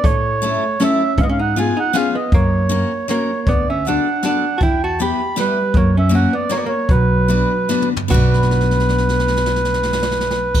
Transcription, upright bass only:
X:1
M:3/4
L:1/8
Q:"Swing" 1/4=157
K:Bm
V:1 name="Upright bass" clef=bass
A,,4 z2 | ^G,,4 z2 | F,,4 z2 | D,,4 z2 |
E,,4 z2 | F,,4 z2 | B,,,4 z2 | B,,,6- |
B,,,6 |]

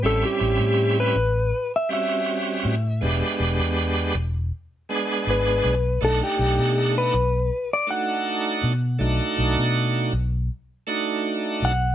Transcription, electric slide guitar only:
X:1
M:4/4
L:1/16
Q:1/4=80
K:Bdor
V:1 name="Electric slide guitar"
A =G4 B4 e e6- | e2 z8 z2 B4 | A =G4 B4 d f6- | f2 z12 f2 |]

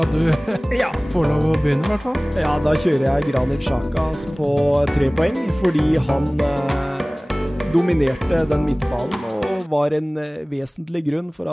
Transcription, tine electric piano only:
X:1
M:4/4
L:1/16
Q:"Swing 16ths" 1/4=99
K:G
V:1 name="Tine electric piano"
[A,CGB]6 [A,CGB]2 [A,CGB] z2 [A,CGB] z2 [G,DEB]2 | [G,DEB]6 [G,DEB]2 [G,DEB] z2 [G,DEB] z4 | [F,CDA]6 [F,CDA]2 [F,CDA] z2 [F,CDA] z4 | [G,B,FA]6 [G,B,FA]2 [G,B,FA] z2 [G,B,FA] z4 |]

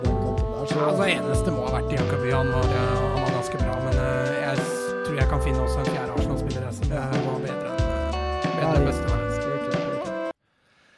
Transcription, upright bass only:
X:1
M:4/4
L:1/16
Q:"Swing 16ths" 1/4=93
K:G
V:1 name="Upright bass" clef=bass
G,,,2 z6 A,,,2 B,,,2 G,,, z =F,,, ^F,,, | G,,,4 z2 G,,,2 D,,2 z6 | C,,4 z2 A,,,2 G,,,2 z6 | D,,4 z2 D,,2 A,,,2 z6 |]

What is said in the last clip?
den kampen der, så Altså, eneste må ha vært Diakaby. Han, var, eh, han var ganske bra, men uh, jeg tror jeg kan finne også en fjerde Arsenal-spiller som Ja. eh, var bedre enn Ja, bedre enn beste klart, Valencia. Helt klart, helt klart.